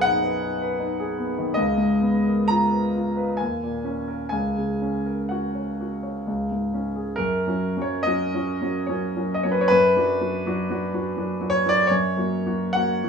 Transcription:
Already playing: B1 F#2 B3 G#4 G#5
0.01 D#4 F#5
0.24 B4
0.43 D#4
0.62 B4
0.80 D#4
1.00 G#4
1.18 B3
1.38 D#3
1.54 C#2 D#5
1.77 G#2
2.00 B3
2.26 A#4
2.48 F4 A#5
2.73 B4
2.96 F4
3.17 B4
3.37 D#2 G#5
3.63 A#2
3.85 C#4
4.08 A#4
4.29 C#2 G#5
4.57 C#3
4.82 C#4
5.06 A#4
5.29 F#4 F#5
5.55 C#5
5.81 F#4
6.03 C#5
6.27 C#2
6.51 G#2
6.74 C#4
6.96 G#4
7.16 F#2 A#4
7.47 F#3 C#4 F#4
7.77 F#3 C#4 F#4
7.82 C#5
8.03 F#3 C#4 D#5
8.07 F#4
8.34 F#3 C#4 F#4
8.62 F#3 C#4 F#4
8.87 F#3 C#4 F#4 C#5
9.16 F#3 C#4 F#4
9.34 D#5
9.43 F#3 C#4 F#4 C#5
9.52 B4
9.61 C#5
9.68 F#2 B4
9.96 F#3 D4 F#4
10.21 F#3 D4 F#4
10.46 F#3 D4 F#4
10.70 F#3 D4 F#4
10.94 F#3 D4 F#4
11.17 F#3 D4 F#4
11.41 F#3 D4 F#4
11.50 C#5
11.66 F#3 D4 F#4 D5
11.87 F#2 C#5
12.17 F#3 A#3 F#4
12.46 F#3 A#3 F#4
12.73 F#3 A#3 F#4 F#5
13.03 F#3 A#3 F#4

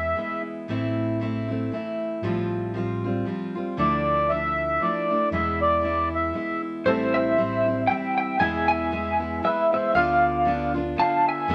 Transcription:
Already playing: E2 E3 G#3 B3 E4 E5
0.16 E3 G#3 B3 E4
0.68 A1 A2 E3 A3 C4 E4
1.20 E3 A3 C4 E4
1.48 A3 C4 E4
1.72 E3 A3 C4 E4
2.22 A1 A2 F3 G3 C4 F4
2.74 F3 G3 C4 F4
3.04 G3 C4 F4
3.25 F3 G3 C4 F4
3.55 G3 C4 F4
3.77 D2 D3 F3 A3 D4 E4 D5
4.30 F3 A3 D4 E4 E5
4.80 F3 A3 D4 E4 D5
5.09 A3 D4 E4
5.31 E2 B2 E3 G#3 B3 E4 E5
5.61 D5
5.82 E3 G#3 B3 E4
6.15 E5
6.33 E3 G#3 B3 E4
6.85 A1 A2 E3 G3 C4 E4 A4 C5
7.14 C5 E5
7.37 E3 G3 C4 E4
7.66 G3 C4 E4
7.87 E3 G3 C4 E4 E5 G5
8.18 E5 G5
8.39 E1 E2 B2 E3 G#3 B3 E4 E5 G#5
8.68 E5 G#5
8.91 E3 G#3 B3 E4
9.20 E3 G#3 B3 E4
9.43 E3 G#3 B3 E4 B4 E5
9.72 E3 G#3 B3 E4 C5 E5
9.94 D2 D3 B3 D4 F4 D5 F5
10.45 D3 B3 D4 F4
10.74 B3 D4 F4
10.96 D3 B3 D4 F4 F5 A5
11.27 E5 G#5
11.48 E2 B2 E3 G#3 B3 E4

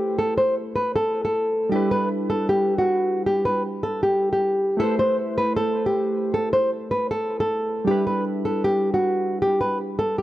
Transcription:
Already playing: A3 E4 G4 B4 C5
0.19 A4
0.38 C5
0.76 B4
0.96 A4
1.25 A4
1.69 G3 D4 G4
1.73 E4 B4
1.91 B4
2.30 A4
2.49 G4
2.78 F#4
3.26 G4
3.45 B4
3.83 A4
4.03 G4
4.33 G4
4.77 A3 E4 A4
4.81 B4 C5
4.99 C5
5.38 B4
5.57 A4
5.86 G4
6.34 A4
6.53 C5
6.91 B4
7.11 A4
7.40 A4
7.85 G3 D4 G4
7.89 E4 B4
8.07 B4
8.45 A4
8.64 G4
8.94 F#4
9.42 G4
9.61 B4
9.99 A4
10.18 G4

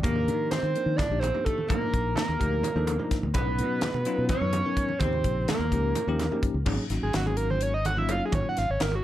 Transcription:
0.03 D#2 F3 A#3 D4 D#4 G4 A#4, kick, closed hi-hat, muted conga
0.16 low conga
0.28 D#3, closed hi-hat
0.51 C4 C5, snare, closed hi-hat, high conga, low conga
0.63 D#3, muted conga
0.75 F3 A#3 D4 D#4 A#4, closed hi-hat
0.86 D#3
0.97 D4 D5, kick, snare, closed hi-hat, high conga, low conga
1.10 A#1 F3 A#3 D4 D#4 G4
1.19 C4 C5, muted conga
1.24 closed hi-hat
1.35 F3 A#3 D4 D#4 G4, low conga
1.45 A3 A4, kick, closed hi-hat
1.58 high conga
1.68 F3 A#3 D4 D#4 A#4, kick, closed hi-hat, muted conga
1.82 low conga
1.93 A#1, kick, closed hi-hat, low conga
2.16 A#3 A#4, snare, closed hi-hat, high conga, low conga
2.28 D#2, muted conga
2.39 D2 F3 A#3 D4 D#4 G4, kick, closed hi-hat
2.52 low conga
2.63 closed hi-hat, high conga, low conga
2.76 D#2 F3 A#3 D4 D#4 A4
2.87 closed hi-hat, muted conga
2.99 F3 A#3 D4 D#4 A#4, low conga
3.11 muted fingered electric bass stroke, kick, snare, closed hi-hat
3.23 D2, high conga
3.34 B1 F#3 B3 C#4 D#4 B4, kick, closed hi-hat, muted conga
3.38 B3
3.47 low conga
3.59 B2, closed hi-hat, low conga
3.81 snare, closed hi-hat, high conga, low conga
3.94 B2, muted conga
4.05 F#3 B3 C#4 D#4 F4, closed hi-hat
4.18 B2, low conga
4.29 C#4 C#5, kick, closed hi-hat, high conga, low conga
4.41 F#2 F#3 B3 C#4 D#4 B4
4.53 closed hi-hat, muted conga
4.65 F#3 B3 C#4 D#4 A#4, low conga
4.77 kick, closed hi-hat
4.89 high conga
4.99 D#2 C#3 F3 A#3 C4 D#4 C5, kick, closed hi-hat, muted conga
5.03 G4
5.13 low conga
5.24 A#1, kick, closed hi-hat
5.48 A#3 A#4, snare, closed hi-hat, high conga, low conga
5.59 D#2, muted conga
5.71 C#2 F3 A#3 C#4 D#4 G4, kick, closed hi-hat
5.95 closed hi-hat, high conga, low conga
6.07 D#2 F3 A#3 C#4 D#4 G4
6.19 snare, closed hi-hat, muted conga
6.32 F3 A#3 C#4 D#4 G4, low conga
6.43 muted fingered electric bass stroke, kick, closed hi-hat, low conga
6.54 C#2
6.66 G#1 F#3 A#3 C#4 D#4 G#4, kick, crash, muted conga, high conga
6.90 G#1 F#3 A#3 C#4 D#4 F#4, snare, closed hi-hat
7.03 G#1 G#4
7.13 G#1 F#3 A#3 C#4 D#4 F#4, snare, closed hi-hat, high conga
7.26 G#4, muted conga, low conga
7.37 A#4, closed hi-hat, low conga
7.50 C5, high conga
7.61 C#5, closed hi-hat
7.74 D#5
7.85 F#5, closed hi-hat, muted conga
7.96 F#3 A#3 C#4 D#4 F4 E5, high conga, low conga
8.09 F#1 F5, closed hi-hat, low conga
8.25 G#4
8.32 G#1 C#5, kick, closed hi-hat, muted conga, high conga
8.49 F#5
8.57 G#1 F5, snare, closed hi-hat
8.70 G#1 C#5
8.80 G#1 A#4, snare, closed hi-hat, high conga
8.92 F#4, muted conga, low conga

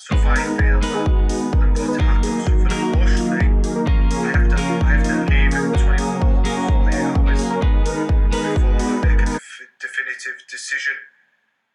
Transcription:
0.11 D#3 G#3 B3 D#4 G#4 B4, kick
0.36 B3 D#4 A#4, open hi-hat
0.59 B3 D#4 G#4, kick
0.81 G#3 B3 D#4 A#4 B4, open hi-hat
0.94 B3 D#4 G#4
1.06 kick
1.29 B3 D#4 F#4, open hi-hat
1.53 B3 D#4 A#4, kick
1.76 B3 D#4 A#4, open hi-hat
1.88 B3 D#4 B4
1.99 F#3 A#3 D#4 F#4 A#4, kick
2.23 A#3 D#4 G#4, open hi-hat
2.47 A#3 D#4 F#4, kick
2.69 F#3 A#3 D#4 G#4 A#4, open hi-hat
2.82 A#3 D#4 F#4
2.94 A#3 D#4 F4, kick
3.17 A#3 D#4 F4, open hi-hat
3.40 A#3 D#4 G#4, kick
3.64 A#3 D#4 G#4, open hi-hat
3.76 A#3 D#4 A#4
3.86 C#3 F3 A#3 C#4 F4 A#4, kick
4.11 A#3 C#4 G#4, open hi-hat
4.34 A#3 C#4 F4, kick
4.56 F3 A#3 C#4 G#4 A#4, open hi-hat
4.69 A#3 C#4 F4
4.81 A#3 C#4 D#4, kick
5.04 A#3 C#4 D#4, open hi-hat
5.28 A#3 C#4 G#4, kick
5.51 A#3 C#4 G#4, open hi-hat
5.63 A#3 C#4 A#4
5.74 F#3 A#3 C#4 F#4 A#4, kick
5.98 A#3 C#4 G#4, open hi-hat
6.22 A#3 C#4 F#4, kick
6.44 F#3 A#3 C#4 G#4 A#4, open hi-hat
6.57 A#3 C#4 F#4
6.68 A#3, kick
6.92 A#3 C#4 D#4, open hi-hat
7.15 A#3 C#4 G#4, kick
7.26 F#3 A#3 C#4 A#4
7.39 A#3 C#4 G#4, open hi-hat
7.51 A#3 C#4 A#4
7.61 D#3 G#3 B3 D#4 G#4 B4, kick
7.86 B3 D#4 A#4, open hi-hat
8.09 B3 D#4 G#4, kick
8.31 G#3 B3 D#4 A#4 B4, open hi-hat
8.44 B3 D#4 G#4
8.56 B3 F#4, kick
8.79 B3 D#4 F#4, open hi-hat
9.03 B3 D#4 A#4, kick
9.26 B3 D#4 A#4, open hi-hat

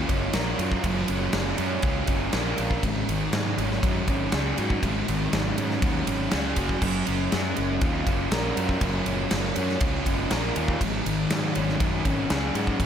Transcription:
Already playing: F#3 F4
0.09 F#1 C#4, kick, ride
0.33 A#1 A#4, snare, ride
0.59 F#2 F4, ride
0.72 kick
0.84 F#1 F#3, kick, ride
1.08 F#1 C#4, ride
1.33 F#1 F#3, snare, ride
1.58 F#2 C#4, ride
1.82 C#2 F4, kick, ride
2.07 F#1 C#4, kick, ride
2.33 A#1 A#4, snare, ride
2.58 A#1 F4, ride
2.71 kick
2.83 G#1 G#2, kick, ride
3.08 G#1 D#3, ride
3.33 G#2 F#3, snare, ride
3.58 G#1 C#4, ride
3.71 snare
3.83 F#2 F#4, kick, ride
4.08 G#1 C#4, kick, ride
4.32 C#2 G#4, snare, ride
4.58 G#2 F#4, ride
4.70 kick
4.83 G#1 G#2, kick, ride
5.08 G#1 D#3, ride
5.33 G#1 F#3, snare, ride
5.58 G#2 C#4, ride
5.70 snare
5.82 D#2 F#4, kick, ride
6.07 G#1 C#4, ride
6.31 C#2 G#4, snare, ride
6.56 F#1 F#4, kick, ride
6.69 kick
6.82 F#1 F#3, kick, crash
7.07 F#1 C#4, ride
7.32 F#2 F#3, snare, ride
7.56 F#1 C#4, ride
7.81 D#2 F4, kick, ride
8.07 F#1 C#4, kick, ride
8.32 A#1 A#4, snare, ride
8.57 F#2 F4, ride
8.69 kick
8.81 F#1 F#3, kick, ride
9.06 F#1 C#4, ride
9.31 F#1 F#3, snare, ride
9.56 F#2 C#4, ride
9.69 snare
9.80 C#2 F4, kick, ride
10.05 F#1 C#4, kick, ride
10.30 A#1 A#4, snare, ride
10.56 D#2 F4, ride
10.68 kick
10.81 G#1 G#2, kick, ride
11.05 G#1 D#3, ride
11.30 G#2 F#3, snare, ride
11.55 G#1 C#4, ride
11.68 snare
11.80 F#2 F#4, kick, ride
12.05 G#1 C#4, kick, ride
12.30 C#2 G#4, snare, ride
12.54 G#2 F#4, ride
12.67 kick
12.80 G#1 G#2, kick, ride

